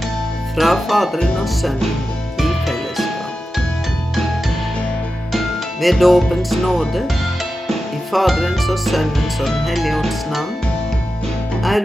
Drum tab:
CC |----------------|x-------------x-|----------------|x-------------x-|
HH |o---o---o---o---|----o---o---o---|----o---o---o---|----o---o---o---|
SD |----o-------o---|----o-------o--o|----o-------o---|----o-------o---|
T2 |----------------|----------------|----------------|----------------|
FT |----------------|----------------|----------------|----------------|
BD |--------o-o-----|o-------o-o---o-|--------o-o-----|o-------o-o---o-|

CC |----------------|
HH |----o---o-------|
SD |---oo-------o---|
T2 |--------------o-|
FT |---------------o|
BD |--------o-o-----|